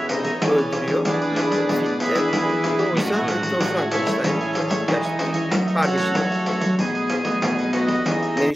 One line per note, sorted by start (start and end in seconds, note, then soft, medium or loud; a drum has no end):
0.00 0.32 B2 medium
0.00 0.39 B2 medium
0.08 0.28 B3 medium
0.08 0.29 C#4 soft
0.08 0.41 D#4 medium
0.08 0.24 E4 soft
0.08 0.24 G#4 soft
0.08 0.29 G#4 soft
0.08 0.24 C#5 soft
0.08 0.41 D#5 medium
0.08 0.22 E5 soft
0.08 pandeiro medium
0.24 0.41 G#4 medium
0.24 0.40 C#5 medium
0.24 0.39 E5 medium
0.24 pandeiro soft
0.42 1.02 E3 medium
0.42 0.96 E3 loud
0.42 0.85 B3 soft
0.42 1.02 C#4 medium
0.42 0.57 E4 soft
0.42 0.57 G#4 medium
0.42 0.85 G#4 medium
0.42 0.57 B4 soft
0.42 1.02 C#5 medium
0.42 0.57 D5 soft
0.42 pandeiro medium
0.58 0.72 G#4 medium
0.58 0.72 B4 medium
0.58 0.72 D5 medium
0.58 pandeiro soft
0.72 muted cavaquinho stroke soft
0.72 pandeiro medium
0.88 1.32 B3 medium
0.88 1.32 D4 medium
0.88 1.32 G#4 medium
0.88 pandeiro medium
1.05 1.66 B2 medium
1.05 1.46 E3 medium
1.05 1.98 D4 medium
1.05 1.20 E4 soft
1.05 1.20 G#4 soft
1.05 1.98 G#4 medium
1.05 1.21 B4 soft
1.05 1.98 B4 medium
1.05 1.20 D5 medium
1.05 1.98 D5 medium
1.05 pandeiro medium
1.21 1.36 G#4 medium
1.21 1.36 B4 medium
1.21 1.36 D5 medium
1.21 pandeiro soft
1.36 1.64 B3 medium
1.36 1.64 D4 medium
1.36 1.52 E4 medium
1.36 1.52 G#4 medium
1.36 1.64 G#4 medium
1.36 1.52 B4 medium
1.36 1.50 D5 medium
1.36 pandeiro medium
1.52 1.66 E3 medium
1.52 1.68 G#4 medium
1.52 1.68 B4 medium
1.52 1.67 D5 medium
1.52 pandeiro medium
1.69 2.10 B2 medium
1.69 2.30 E3 medium
1.69 2.12 B3 medium
1.69 2.12 D4 soft
1.69 1.84 E4 medium
1.69 2.12 G#4 medium
1.69 1.84 G#4 soft
1.69 1.85 B4 soft
1.69 1.84 D5 medium
1.69 pandeiro medium
1.86 2.00 G#4 medium
1.86 2.01 B4 medium
1.86 2.00 D5 medium
1.86 pandeiro soft
2.00 2.93 E4 medium
2.00 2.93 G#4 medium
2.00 2.93 B4 medium
2.00 2.93 E5 medium
2.00 muted cavaquinho stroke soft
2.00 pandeiro medium
2.15 2.30 E3 medium
2.15 2.59 B3 medium
2.15 2.59 D4 medium
2.15 2.59 G#4 medium
2.15 2.48 G#4 medium
2.15 2.47 B4 medium
2.15 2.47 D5 medium
2.15 pandeiro medium
2.33 2.93 B2 medium
2.33 2.87 E3 medium
2.33 pandeiro medium
2.49 2.64 G#4 medium
2.49 2.64 B4 medium
2.49 2.64 D5 medium
2.49 pandeiro soft
2.64 2.83 B3 soft
2.64 2.83 D4 soft
2.64 2.79 E4 soft
2.64 2.80 G#4 medium
2.64 2.84 G#4 medium
2.64 2.79 B4 soft
2.64 2.78 D5 soft
2.64 pandeiro medium
2.79 2.96 G#4 medium
2.79 2.95 B4 medium
2.79 2.95 D5 medium
2.79 pandeiro soft
2.97 3.57 A2 medium
2.97 3.51 A2 loud
2.97 3.39 G#3 soft
2.97 3.40 C#4 medium
2.97 3.40 E4 medium
2.97 3.89 F#4 medium
2.97 3.12 A4 medium
2.97 3.12 C#5 medium
2.97 3.12 E5 medium
2.97 3.89 F#5 medium
2.97 3.12 G#5 medium
2.97 pandeiro medium
3.13 3.28 C#5 soft
3.13 3.28 E5 medium
3.13 3.28 G#5 medium
3.13 pandeiro soft
3.28 muted cavaquinho stroke soft
3.28 pandeiro medium
3.43 3.86 G#3 medium
3.43 3.86 C#4 medium
3.43 3.87 E4 medium
3.43 pandeiro medium
3.60 4.01 A2 medium
3.60 4.21 E3 soft
3.60 3.75 A4 soft
3.60 3.75 C#5 soft
3.60 3.76 E5 soft
3.60 3.75 G#5 soft
3.60 pandeiro medium
3.77 3.90 C#5 soft
3.77 3.91 E5 medium
3.77 3.91 G#5 medium
3.77 pandeiro soft
3.91 4.19 G#3 medium
3.91 4.19 C#4 soft
3.91 4.19 E4 soft
3.91 4.23 E4 medium
3.91 4.06 A4 medium
3.91 4.23 A4 medium
3.91 4.07 C#5 medium
3.91 4.23 C#5 medium
3.91 4.23 E5 medium
3.91 4.07 E5 medium
3.91 4.06 G#5 medium
3.91 pandeiro medium
4.07 4.21 A3 medium
4.07 4.23 C#5 medium
4.07 4.23 E5 medium
4.07 4.22 G#5 medium
4.07 pandeiro medium
4.24 4.85 A2 medium
4.24 4.65 E3 loud
4.24 4.54 G#3 medium
4.24 4.54 C#4 medium
4.24 4.84 C#4 medium
4.24 4.54 E4 medium
4.24 4.84 G#4 medium
4.24 4.39 A4 soft
4.24 4.84 A4 medium
4.24 4.39 C#5 soft
4.24 4.84 C#5 medium
4.24 4.39 E5 soft
4.24 4.39 G#5 soft
4.24 pandeiro medium
4.40 4.54 C#5 medium
4.40 4.55 E5 medium
4.40 4.55 G#5 medium
4.40 pandeiro soft
4.55 pandeiro medium
4.69 5.14 G#3 medium
4.69 4.85 A3 medium
4.69 5.14 C#4 medium
4.69 5.14 E4 medium
4.69 5.02 C#5 medium
4.69 5.02 E5 medium
4.69 5.01 G#5 medium
4.69 pandeiro medium
4.88 5.48 E3 medium
4.88 5.42 E3 medium
4.88 5.80 D#4 medium
4.88 5.80 D#5 medium
4.88 pandeiro medium
5.04 5.17 C#5 medium
5.04 5.18 E5 medium
5.04 5.18 G#5 medium
5.04 pandeiro soft
5.17 5.46 G#3 soft
5.17 5.46 C#4 soft
5.17 5.47 E4 medium
5.17 5.33 A4 soft
5.17 5.34 C#5 soft
5.17 5.33 E5 soft
5.17 5.31 G#5 soft
5.17 pandeiro medium
5.33 5.50 C#5 medium
5.33 5.49 E5 medium
5.33 5.49 G#5 medium
5.33 pandeiro medium
5.50 6.12 F#2 medium
5.50 6.06 F#2 loud
5.50 5.82 E3 soft
5.50 5.82 A3 medium
5.50 5.82 C#4 medium
5.50 5.65 F#4 soft
5.50 5.66 A4 medium
5.50 5.66 C#5 medium
5.50 5.65 E5 medium
5.50 pandeiro medium
5.67 5.81 A4 soft
5.67 5.81 C#5 medium
5.67 5.81 E5 medium
5.67 pandeiro soft
5.81 6.75 F#4 medium
5.81 6.75 A4 medium
5.81 6.75 C#5 medium
5.81 6.75 F#5 medium
5.81 muted cavaquinho stroke soft
5.81 pandeiro medium
5.97 6.41 E3 medium
5.97 6.41 A3 medium
5.97 6.41 C#4 medium
5.97 pandeiro medium
6.14 6.56 F#2 medium
6.14 6.76 C#3 medium
6.14 6.29 F#4 soft
6.14 6.30 A4 soft
6.14 6.30 C#5 soft
6.14 6.29 E5 medium
6.14 pandeiro medium
6.31 6.45 A4 soft
6.31 6.45 C#5 medium
6.31 6.45 E5 medium
6.31 pandeiro soft
6.45 6.73 E3 soft
6.45 6.73 A3 medium
6.45 6.74 C#4 soft
6.45 6.61 F#4 medium
6.45 6.61 A4 medium
6.45 6.60 C#5 medium
6.45 6.59 E5 medium
6.45 pandeiro medium
6.60 6.76 F#3 medium
6.60 6.77 A4 medium
6.60 6.77 C#5 medium
6.60 6.76 E5 medium
6.60 pandeiro medium
6.78 7.39 B2 medium
6.78 7.20 B2 loud
6.78 7.08 F#3 medium
6.78 7.09 A3 medium
6.78 6.93 D#4 soft
6.78 7.09 D#4 medium
6.78 7.71 G#4 medium
6.78 6.93 A4 soft
6.78 6.94 B4 soft
6.78 6.93 D#5 medium
6.78 7.71 G#5 medium
6.78 pandeiro medium
6.94 7.08 A4 medium
6.94 7.08 B4 medium
6.94 7.08 D#5 medium
6.94 pandeiro soft
7.09 muted cavaquinho stroke soft
7.09 pandeiro medium
7.24 7.68 F#3 medium
7.24 7.69 A3 medium
7.24 7.39 B3 medium
7.24 7.69 D#4 medium
7.24 7.56 B4 medium
7.24 7.56 D#5 medium
7.24 pandeiro medium
7.42 8.03 F#2 medium
7.42 7.97 B2 loud
7.42 pandeiro medium
7.57 7.72 A4 medium
7.57 7.72 B4 medium
7.57 7.73 D#5 medium
7.57 pandeiro soft
7.72 7.93 F#3 soft
7.72 7.93 A3 soft
7.72 7.88 D#4 soft
7.72 7.93 D#4 medium
7.72 8.05 F#4 medium
7.72 7.88 A4 soft
7.72 7.87 B4 medium
7.72 8.05 B4 medium
7.72 7.86 D#5 medium
7.72 8.05 D#5 medium
7.72 8.05 F#5 medium
7.72 pandeiro medium
7.87 8.04 A4 medium
7.87 8.04 B4 medium
7.87 8.03 D#5 medium
7.87 pandeiro medium
8.05 8.51 E3 medium
8.05 8.51 E3 loud
8.05 8.36 B3 medium
8.05 8.36 C#4 medium
8.05 8.51 D#4 medium
8.05 8.20 E4 medium
8.05 8.21 G#4 medium
8.05 8.36 G#4 medium
8.05 8.21 C#5 medium
8.05 8.51 D#5 medium
8.05 8.20 E5 medium
8.05 pandeiro medium
8.22 8.35 G#4 medium
8.22 8.36 C#5 medium
8.22 8.36 E5 medium
8.22 pandeiro soft
8.36 muted cavaquinho stroke soft
8.36 pandeiro medium